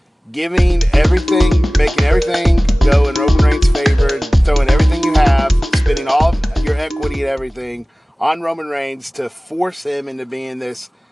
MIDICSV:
0, 0, Header, 1, 6, 480
1, 0, Start_track
1, 0, Tempo, 468750
1, 591, Time_signature, 4, 2, 24, 8
1, 9508, End_track
2, 0, Start_track
2, 0, Title_t, "Synth bell"
2, 0, Program_c, 0, 98
2, 959, Note_on_c, 0, 63, 73
2, 1009, Note_off_c, 0, 63, 0
2, 1311, Note_on_c, 0, 63, 96
2, 1398, Note_off_c, 0, 63, 0
2, 1438, Note_on_c, 0, 65, 77
2, 1514, Note_off_c, 0, 65, 0
2, 2158, Note_on_c, 0, 70, 73
2, 2234, Note_off_c, 0, 70, 0
2, 2878, Note_on_c, 0, 63, 75
2, 2929, Note_off_c, 0, 63, 0
2, 3231, Note_on_c, 0, 63, 98
2, 3318, Note_off_c, 0, 63, 0
2, 3359, Note_on_c, 0, 65, 75
2, 3435, Note_off_c, 0, 65, 0
2, 4079, Note_on_c, 0, 70, 80
2, 4155, Note_off_c, 0, 70, 0
2, 4799, Note_on_c, 0, 63, 74
2, 4849, Note_off_c, 0, 63, 0
2, 5150, Note_on_c, 0, 63, 99
2, 5237, Note_off_c, 0, 63, 0
2, 5279, Note_on_c, 0, 65, 75
2, 5355, Note_off_c, 0, 65, 0
2, 5998, Note_on_c, 0, 70, 76
2, 6074, Note_off_c, 0, 70, 0
2, 6717, Note_on_c, 0, 63, 76
2, 6769, Note_off_c, 0, 63, 0
2, 7069, Note_on_c, 0, 63, 97
2, 7157, Note_off_c, 0, 63, 0
2, 7198, Note_on_c, 0, 65, 79
2, 7274, Note_off_c, 0, 65, 0
2, 7550, Note_on_c, 0, 63, 74
2, 7608, Note_off_c, 0, 63, 0
2, 7918, Note_on_c, 0, 66, 81
2, 7969, Note_off_c, 0, 66, 0
2, 8157, Note_on_c, 0, 75, 76
2, 8234, Note_off_c, 0, 75, 0
2, 9508, End_track
3, 0, Start_track
3, 0, Title_t, "Sub bass"
3, 0, Program_c, 1, 38
3, 591, Note_on_c, 1, 27, 102
3, 893, Note_off_c, 1, 27, 0
3, 958, Note_on_c, 1, 27, 89
3, 1034, Note_off_c, 1, 27, 0
3, 1439, Note_on_c, 1, 27, 94
3, 1515, Note_off_c, 1, 27, 0
3, 1791, Note_on_c, 1, 27, 88
3, 1878, Note_off_c, 1, 27, 0
3, 2159, Note_on_c, 1, 27, 82
3, 2235, Note_off_c, 1, 27, 0
3, 2512, Note_on_c, 1, 27, 96
3, 2813, Note_off_c, 1, 27, 0
3, 2879, Note_on_c, 1, 27, 96
3, 2955, Note_off_c, 1, 27, 0
3, 3359, Note_on_c, 1, 27, 93
3, 3435, Note_off_c, 1, 27, 0
3, 3710, Note_on_c, 1, 27, 88
3, 3797, Note_off_c, 1, 27, 0
3, 4078, Note_on_c, 1, 27, 82
3, 4155, Note_off_c, 1, 27, 0
3, 4432, Note_on_c, 1, 27, 95
3, 4733, Note_off_c, 1, 27, 0
3, 4799, Note_on_c, 1, 27, 92
3, 4875, Note_off_c, 1, 27, 0
3, 5279, Note_on_c, 1, 27, 94
3, 5355, Note_off_c, 1, 27, 0
3, 5631, Note_on_c, 1, 27, 86
3, 5717, Note_off_c, 1, 27, 0
3, 5999, Note_on_c, 1, 27, 84
3, 6075, Note_off_c, 1, 27, 0
3, 6351, Note_on_c, 1, 27, 99
3, 6653, Note_off_c, 1, 27, 0
3, 6719, Note_on_c, 1, 27, 91
3, 6795, Note_off_c, 1, 27, 0
3, 7199, Note_on_c, 1, 27, 93
3, 7275, Note_off_c, 1, 27, 0
3, 7550, Note_on_c, 1, 27, 86
3, 7919, Note_on_c, 1, 37, 87
3, 7934, Note_off_c, 1, 27, 0
3, 7995, Note_off_c, 1, 37, 0
3, 9508, End_track
4, 0, Start_track
4, 0, Title_t, "Percussion blips"
4, 590, Note_on_c, 9, 76, 70
4, 693, Note_off_c, 9, 76, 0
4, 718, Note_on_c, 9, 61, 46
4, 821, Note_off_c, 9, 61, 0
4, 958, Note_on_c, 9, 60, 83
4, 1060, Note_off_c, 9, 60, 0
4, 1070, Note_on_c, 9, 61, 47
4, 1172, Note_off_c, 9, 61, 0
4, 1198, Note_on_c, 9, 76, 68
4, 1300, Note_off_c, 9, 76, 0
4, 1438, Note_on_c, 9, 60, 41
4, 1438, Note_on_c, 9, 61, 44
4, 1540, Note_off_c, 9, 60, 0
4, 1540, Note_off_c, 9, 61, 0
4, 1678, Note_on_c, 9, 64, 85
4, 1781, Note_off_c, 9, 64, 0
4, 1790, Note_on_c, 9, 61, 45
4, 1790, Note_on_c, 9, 76, 66
4, 1893, Note_off_c, 9, 61, 0
4, 1893, Note_off_c, 9, 76, 0
4, 1919, Note_on_c, 9, 60, 85
4, 2021, Note_off_c, 9, 60, 0
4, 2158, Note_on_c, 9, 61, 45
4, 2261, Note_off_c, 9, 61, 0
4, 2399, Note_on_c, 9, 60, 81
4, 2399, Note_on_c, 9, 76, 65
4, 2501, Note_off_c, 9, 60, 0
4, 2501, Note_off_c, 9, 76, 0
4, 2511, Note_on_c, 9, 61, 49
4, 2613, Note_off_c, 9, 61, 0
4, 2639, Note_on_c, 9, 64, 83
4, 2741, Note_off_c, 9, 64, 0
4, 2751, Note_on_c, 9, 64, 83
4, 2854, Note_off_c, 9, 64, 0
4, 2879, Note_on_c, 9, 60, 39
4, 2879, Note_on_c, 9, 61, 46
4, 2982, Note_off_c, 9, 60, 0
4, 2982, Note_off_c, 9, 61, 0
4, 2991, Note_on_c, 9, 76, 67
4, 3093, Note_off_c, 9, 76, 0
4, 3232, Note_on_c, 9, 61, 45
4, 3334, Note_off_c, 9, 61, 0
4, 3360, Note_on_c, 9, 60, 83
4, 3463, Note_off_c, 9, 60, 0
4, 3600, Note_on_c, 9, 61, 49
4, 3600, Note_on_c, 9, 76, 66
4, 3703, Note_off_c, 9, 61, 0
4, 3703, Note_off_c, 9, 76, 0
4, 3840, Note_on_c, 9, 60, 76
4, 3942, Note_off_c, 9, 60, 0
4, 3952, Note_on_c, 9, 61, 50
4, 4054, Note_off_c, 9, 61, 0
4, 4192, Note_on_c, 9, 76, 64
4, 4294, Note_off_c, 9, 76, 0
4, 4319, Note_on_c, 9, 60, 42
4, 4319, Note_on_c, 9, 61, 46
4, 4422, Note_off_c, 9, 60, 0
4, 4422, Note_off_c, 9, 61, 0
4, 4671, Note_on_c, 9, 61, 47
4, 4773, Note_off_c, 9, 61, 0
4, 4799, Note_on_c, 9, 60, 77
4, 4799, Note_on_c, 9, 76, 65
4, 4901, Note_off_c, 9, 60, 0
4, 4901, Note_off_c, 9, 76, 0
4, 5038, Note_on_c, 9, 61, 48
4, 5140, Note_off_c, 9, 61, 0
4, 5279, Note_on_c, 9, 60, 76
4, 5381, Note_off_c, 9, 60, 0
4, 5390, Note_on_c, 9, 61, 48
4, 5390, Note_on_c, 9, 76, 62
4, 5493, Note_off_c, 9, 61, 0
4, 5493, Note_off_c, 9, 76, 0
4, 5518, Note_on_c, 9, 64, 86
4, 5620, Note_off_c, 9, 64, 0
4, 5759, Note_on_c, 9, 60, 37
4, 5759, Note_on_c, 9, 61, 46
4, 5862, Note_off_c, 9, 60, 0
4, 5862, Note_off_c, 9, 61, 0
4, 6000, Note_on_c, 9, 76, 64
4, 6102, Note_off_c, 9, 76, 0
4, 6111, Note_on_c, 9, 61, 46
4, 6213, Note_off_c, 9, 61, 0
4, 6239, Note_on_c, 9, 60, 77
4, 6342, Note_off_c, 9, 60, 0
4, 6479, Note_on_c, 9, 61, 50
4, 6479, Note_on_c, 9, 64, 80
4, 6582, Note_off_c, 9, 61, 0
4, 6582, Note_off_c, 9, 64, 0
4, 6591, Note_on_c, 9, 64, 80
4, 6591, Note_on_c, 9, 76, 64
4, 6694, Note_off_c, 9, 64, 0
4, 6694, Note_off_c, 9, 76, 0
4, 6719, Note_on_c, 9, 60, 77
4, 6822, Note_off_c, 9, 60, 0
4, 6832, Note_on_c, 9, 61, 47
4, 6934, Note_off_c, 9, 61, 0
4, 7200, Note_on_c, 9, 60, 37
4, 7200, Note_on_c, 9, 61, 46
4, 7200, Note_on_c, 9, 76, 66
4, 7302, Note_off_c, 9, 60, 0
4, 7302, Note_off_c, 9, 61, 0
4, 7302, Note_off_c, 9, 76, 0
4, 7552, Note_on_c, 9, 61, 49
4, 7654, Note_off_c, 9, 61, 0
4, 7679, Note_on_c, 9, 60, 76
4, 7781, Note_off_c, 9, 60, 0
4, 7790, Note_on_c, 9, 76, 65
4, 7893, Note_off_c, 9, 76, 0
4, 7919, Note_on_c, 9, 61, 50
4, 8021, Note_off_c, 9, 61, 0
4, 8158, Note_on_c, 9, 60, 77
4, 8261, Note_off_c, 9, 60, 0
4, 9508, End_track
5, 0, Start_track
5, 0, Title_t, "Shekere"
5, 595, Note_on_c, 9, 82, 65
5, 698, Note_off_c, 9, 82, 0
5, 710, Note_on_c, 9, 82, 38
5, 812, Note_off_c, 9, 82, 0
5, 959, Note_on_c, 9, 82, 80
5, 1061, Note_off_c, 9, 82, 0
5, 1066, Note_on_c, 9, 82, 69
5, 1168, Note_off_c, 9, 82, 0
5, 1203, Note_on_c, 9, 82, 37
5, 1305, Note_off_c, 9, 82, 0
5, 1438, Note_on_c, 9, 82, 82
5, 1541, Note_off_c, 9, 82, 0
5, 1553, Note_on_c, 9, 82, 64
5, 1656, Note_off_c, 9, 82, 0
5, 1684, Note_on_c, 9, 82, 39
5, 1786, Note_off_c, 9, 82, 0
5, 1919, Note_on_c, 9, 82, 79
5, 2021, Note_off_c, 9, 82, 0
5, 2032, Note_on_c, 9, 82, 69
5, 2134, Note_off_c, 9, 82, 0
5, 2159, Note_on_c, 9, 82, 38
5, 2261, Note_off_c, 9, 82, 0
5, 2408, Note_on_c, 9, 82, 76
5, 2510, Note_off_c, 9, 82, 0
5, 2515, Note_on_c, 9, 82, 63
5, 2618, Note_off_c, 9, 82, 0
5, 2641, Note_on_c, 9, 82, 43
5, 2743, Note_off_c, 9, 82, 0
5, 2881, Note_on_c, 9, 82, 78
5, 2983, Note_off_c, 9, 82, 0
5, 2989, Note_on_c, 9, 82, 67
5, 3091, Note_off_c, 9, 82, 0
5, 3115, Note_on_c, 9, 82, 43
5, 3218, Note_off_c, 9, 82, 0
5, 3365, Note_on_c, 9, 82, 79
5, 3468, Note_off_c, 9, 82, 0
5, 3469, Note_on_c, 9, 82, 68
5, 3571, Note_off_c, 9, 82, 0
5, 3597, Note_on_c, 9, 82, 39
5, 3699, Note_off_c, 9, 82, 0
5, 3842, Note_on_c, 9, 82, 83
5, 3944, Note_off_c, 9, 82, 0
5, 3948, Note_on_c, 9, 82, 68
5, 4051, Note_off_c, 9, 82, 0
5, 4086, Note_on_c, 9, 82, 40
5, 4189, Note_off_c, 9, 82, 0
5, 4323, Note_on_c, 9, 82, 81
5, 4425, Note_off_c, 9, 82, 0
5, 4441, Note_on_c, 9, 82, 65
5, 4543, Note_off_c, 9, 82, 0
5, 4556, Note_on_c, 9, 82, 40
5, 4658, Note_off_c, 9, 82, 0
5, 4803, Note_on_c, 9, 82, 79
5, 4905, Note_off_c, 9, 82, 0
5, 4917, Note_on_c, 9, 82, 71
5, 5019, Note_off_c, 9, 82, 0
5, 5047, Note_on_c, 9, 82, 40
5, 5149, Note_off_c, 9, 82, 0
5, 5268, Note_on_c, 9, 82, 74
5, 5371, Note_off_c, 9, 82, 0
5, 5383, Note_on_c, 9, 82, 64
5, 5486, Note_off_c, 9, 82, 0
5, 5510, Note_on_c, 9, 82, 39
5, 5613, Note_off_c, 9, 82, 0
5, 5763, Note_on_c, 9, 82, 76
5, 5865, Note_off_c, 9, 82, 0
5, 5871, Note_on_c, 9, 82, 76
5, 5973, Note_off_c, 9, 82, 0
5, 6005, Note_on_c, 9, 82, 42
5, 6107, Note_off_c, 9, 82, 0
5, 6240, Note_on_c, 9, 82, 87
5, 6343, Note_off_c, 9, 82, 0
5, 6357, Note_on_c, 9, 82, 64
5, 6459, Note_off_c, 9, 82, 0
5, 6477, Note_on_c, 9, 82, 40
5, 6580, Note_off_c, 9, 82, 0
5, 6717, Note_on_c, 9, 82, 85
5, 6819, Note_off_c, 9, 82, 0
5, 6823, Note_on_c, 9, 82, 59
5, 6925, Note_off_c, 9, 82, 0
5, 6956, Note_on_c, 9, 82, 39
5, 7059, Note_off_c, 9, 82, 0
5, 7193, Note_on_c, 9, 82, 86
5, 7296, Note_off_c, 9, 82, 0
5, 7313, Note_on_c, 9, 82, 67
5, 7415, Note_off_c, 9, 82, 0
5, 7449, Note_on_c, 9, 82, 44
5, 7551, Note_off_c, 9, 82, 0
5, 7683, Note_on_c, 9, 82, 79
5, 7785, Note_off_c, 9, 82, 0
5, 7792, Note_on_c, 9, 82, 65
5, 7894, Note_off_c, 9, 82, 0
5, 7921, Note_on_c, 9, 82, 41
5, 8023, Note_off_c, 9, 82, 0
5, 8154, Note_on_c, 9, 82, 86
5, 8257, Note_off_c, 9, 82, 0
5, 9508, End_track
6, 0, Start_track
6, 0, Title_t, "Drums"
6, 591, Note_on_c, 9, 36, 122
6, 591, Note_on_c, 9, 42, 89
6, 693, Note_off_c, 9, 36, 0
6, 693, Note_off_c, 9, 42, 0
6, 831, Note_on_c, 9, 42, 97
6, 934, Note_off_c, 9, 42, 0
6, 959, Note_on_c, 9, 38, 57
6, 1061, Note_off_c, 9, 38, 0
6, 1070, Note_on_c, 9, 38, 117
6, 1070, Note_on_c, 9, 42, 88
6, 1071, Note_on_c, 9, 36, 112
6, 1172, Note_off_c, 9, 38, 0
6, 1172, Note_off_c, 9, 42, 0
6, 1173, Note_off_c, 9, 36, 0
6, 1198, Note_on_c, 9, 38, 39
6, 1301, Note_off_c, 9, 38, 0
6, 1310, Note_on_c, 9, 42, 65
6, 1311, Note_off_c, 9, 42, 0
6, 1311, Note_on_c, 9, 42, 95
6, 1414, Note_off_c, 9, 42, 0
6, 1439, Note_on_c, 9, 42, 36
6, 1541, Note_off_c, 9, 42, 0
6, 1550, Note_on_c, 9, 42, 90
6, 1551, Note_on_c, 9, 36, 121
6, 1652, Note_off_c, 9, 42, 0
6, 1653, Note_off_c, 9, 36, 0
6, 1679, Note_on_c, 9, 38, 54
6, 1781, Note_off_c, 9, 38, 0
6, 1791, Note_on_c, 9, 42, 86
6, 1893, Note_off_c, 9, 42, 0
6, 1919, Note_on_c, 9, 42, 44
6, 2022, Note_off_c, 9, 42, 0
6, 2031, Note_on_c, 9, 36, 120
6, 2031, Note_on_c, 9, 38, 115
6, 2031, Note_on_c, 9, 46, 82
6, 2032, Note_on_c, 9, 26, 104
6, 2133, Note_off_c, 9, 38, 0
6, 2133, Note_off_c, 9, 46, 0
6, 2134, Note_off_c, 9, 26, 0
6, 2134, Note_off_c, 9, 36, 0
6, 2271, Note_on_c, 9, 38, 52
6, 2271, Note_on_c, 9, 42, 71
6, 2272, Note_off_c, 9, 42, 0
6, 2272, Note_on_c, 9, 42, 97
6, 2374, Note_off_c, 9, 38, 0
6, 2374, Note_off_c, 9, 42, 0
6, 2400, Note_on_c, 9, 42, 36
6, 2502, Note_off_c, 9, 42, 0
6, 2511, Note_on_c, 9, 42, 90
6, 2512, Note_on_c, 9, 36, 127
6, 2614, Note_off_c, 9, 36, 0
6, 2614, Note_off_c, 9, 42, 0
6, 2639, Note_on_c, 9, 38, 52
6, 2741, Note_off_c, 9, 38, 0
6, 2751, Note_on_c, 9, 42, 67
6, 2752, Note_off_c, 9, 42, 0
6, 2752, Note_on_c, 9, 42, 95
6, 2854, Note_off_c, 9, 42, 0
6, 2879, Note_on_c, 9, 38, 57
6, 2981, Note_off_c, 9, 38, 0
6, 2991, Note_on_c, 9, 38, 112
6, 2991, Note_on_c, 9, 42, 91
6, 2992, Note_on_c, 9, 36, 125
6, 3093, Note_off_c, 9, 38, 0
6, 3093, Note_off_c, 9, 42, 0
6, 3094, Note_off_c, 9, 36, 0
6, 3120, Note_on_c, 9, 38, 59
6, 3222, Note_off_c, 9, 38, 0
6, 3232, Note_on_c, 9, 42, 99
6, 3334, Note_off_c, 9, 42, 0
6, 3359, Note_on_c, 9, 42, 38
6, 3360, Note_on_c, 9, 36, 63
6, 3462, Note_off_c, 9, 36, 0
6, 3462, Note_off_c, 9, 42, 0
6, 3471, Note_on_c, 9, 42, 88
6, 3472, Note_on_c, 9, 36, 125
6, 3574, Note_off_c, 9, 36, 0
6, 3574, Note_off_c, 9, 42, 0
6, 3711, Note_on_c, 9, 42, 90
6, 3814, Note_off_c, 9, 42, 0
6, 3951, Note_on_c, 9, 26, 106
6, 3951, Note_on_c, 9, 38, 115
6, 3951, Note_on_c, 9, 42, 90
6, 3952, Note_on_c, 9, 36, 127
6, 4053, Note_off_c, 9, 38, 0
6, 4053, Note_off_c, 9, 42, 0
6, 4054, Note_off_c, 9, 26, 0
6, 4054, Note_off_c, 9, 36, 0
6, 4079, Note_on_c, 9, 38, 56
6, 4181, Note_off_c, 9, 38, 0
6, 4191, Note_on_c, 9, 38, 37
6, 4191, Note_on_c, 9, 42, 70
6, 4192, Note_off_c, 9, 42, 0
6, 4192, Note_on_c, 9, 42, 102
6, 4294, Note_off_c, 9, 38, 0
6, 4294, Note_off_c, 9, 42, 0
6, 4320, Note_on_c, 9, 42, 38
6, 4422, Note_off_c, 9, 42, 0
6, 4430, Note_on_c, 9, 42, 88
6, 4432, Note_on_c, 9, 36, 126
6, 4533, Note_off_c, 9, 42, 0
6, 4534, Note_off_c, 9, 36, 0
6, 4670, Note_on_c, 9, 42, 71
6, 4671, Note_off_c, 9, 42, 0
6, 4671, Note_on_c, 9, 42, 101
6, 4774, Note_off_c, 9, 42, 0
6, 4798, Note_on_c, 9, 38, 58
6, 4901, Note_off_c, 9, 38, 0
6, 4910, Note_on_c, 9, 38, 124
6, 4910, Note_on_c, 9, 42, 91
6, 4911, Note_on_c, 9, 36, 125
6, 5012, Note_off_c, 9, 38, 0
6, 5012, Note_off_c, 9, 42, 0
6, 5014, Note_off_c, 9, 36, 0
6, 5039, Note_on_c, 9, 38, 40
6, 5141, Note_off_c, 9, 38, 0
6, 5150, Note_on_c, 9, 42, 69
6, 5152, Note_off_c, 9, 42, 0
6, 5152, Note_on_c, 9, 42, 94
6, 5254, Note_off_c, 9, 42, 0
6, 5280, Note_on_c, 9, 42, 38
6, 5383, Note_off_c, 9, 42, 0
6, 5391, Note_on_c, 9, 36, 124
6, 5391, Note_on_c, 9, 42, 86
6, 5493, Note_off_c, 9, 42, 0
6, 5494, Note_off_c, 9, 36, 0
6, 5519, Note_on_c, 9, 38, 56
6, 5621, Note_off_c, 9, 38, 0
6, 5631, Note_on_c, 9, 42, 73
6, 5632, Note_off_c, 9, 42, 0
6, 5632, Note_on_c, 9, 42, 93
6, 5734, Note_off_c, 9, 42, 0
6, 5759, Note_on_c, 9, 42, 47
6, 5862, Note_off_c, 9, 42, 0
6, 5871, Note_on_c, 9, 26, 104
6, 5871, Note_on_c, 9, 36, 127
6, 5871, Note_on_c, 9, 38, 123
6, 5871, Note_on_c, 9, 46, 81
6, 5973, Note_off_c, 9, 38, 0
6, 5973, Note_off_c, 9, 46, 0
6, 5974, Note_off_c, 9, 26, 0
6, 5974, Note_off_c, 9, 36, 0
6, 6111, Note_on_c, 9, 38, 55
6, 6111, Note_on_c, 9, 42, 70
6, 6112, Note_off_c, 9, 42, 0
6, 6112, Note_on_c, 9, 42, 100
6, 6213, Note_off_c, 9, 38, 0
6, 6214, Note_off_c, 9, 42, 0
6, 6240, Note_on_c, 9, 42, 39
6, 6342, Note_off_c, 9, 42, 0
6, 6351, Note_on_c, 9, 36, 127
6, 6351, Note_on_c, 9, 42, 93
6, 6453, Note_off_c, 9, 36, 0
6, 6453, Note_off_c, 9, 42, 0
6, 6479, Note_on_c, 9, 38, 52
6, 6581, Note_off_c, 9, 38, 0
6, 6591, Note_on_c, 9, 42, 73
6, 6694, Note_off_c, 9, 42, 0
6, 6719, Note_on_c, 9, 38, 55
6, 6821, Note_off_c, 9, 38, 0
6, 6831, Note_on_c, 9, 36, 122
6, 6831, Note_on_c, 9, 38, 125
6, 6831, Note_on_c, 9, 42, 91
6, 6933, Note_off_c, 9, 38, 0
6, 6933, Note_off_c, 9, 42, 0
6, 6934, Note_off_c, 9, 36, 0
6, 6960, Note_on_c, 9, 38, 56
6, 7062, Note_off_c, 9, 38, 0
6, 7071, Note_on_c, 9, 42, 94
6, 7072, Note_off_c, 9, 42, 0
6, 7072, Note_on_c, 9, 42, 69
6, 7174, Note_off_c, 9, 42, 0
6, 7199, Note_on_c, 9, 36, 67
6, 7199, Note_on_c, 9, 42, 38
6, 7302, Note_off_c, 9, 36, 0
6, 7302, Note_off_c, 9, 42, 0
6, 7311, Note_on_c, 9, 36, 127
6, 7311, Note_on_c, 9, 42, 85
6, 7413, Note_off_c, 9, 36, 0
6, 7414, Note_off_c, 9, 42, 0
6, 7551, Note_on_c, 9, 42, 74
6, 7654, Note_off_c, 9, 42, 0
6, 7791, Note_on_c, 9, 26, 101
6, 7791, Note_on_c, 9, 36, 126
6, 7791, Note_on_c, 9, 38, 116
6, 7791, Note_on_c, 9, 42, 93
6, 7893, Note_off_c, 9, 36, 0
6, 7893, Note_off_c, 9, 38, 0
6, 7893, Note_off_c, 9, 42, 0
6, 7894, Note_off_c, 9, 26, 0
6, 7920, Note_on_c, 9, 38, 55
6, 8022, Note_off_c, 9, 38, 0
6, 8030, Note_on_c, 9, 42, 102
6, 8032, Note_off_c, 9, 42, 0
6, 8032, Note_on_c, 9, 38, 38
6, 8032, Note_on_c, 9, 42, 71
6, 8134, Note_off_c, 9, 38, 0
6, 8134, Note_off_c, 9, 42, 0
6, 8159, Note_on_c, 9, 42, 37
6, 8261, Note_off_c, 9, 42, 0
6, 9508, End_track
0, 0, End_of_file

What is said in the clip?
giving everything, making everything go in Roman Reigns' favor, throwing everything you have, spending all of your equity and everything on Roman Reigns to force him into being this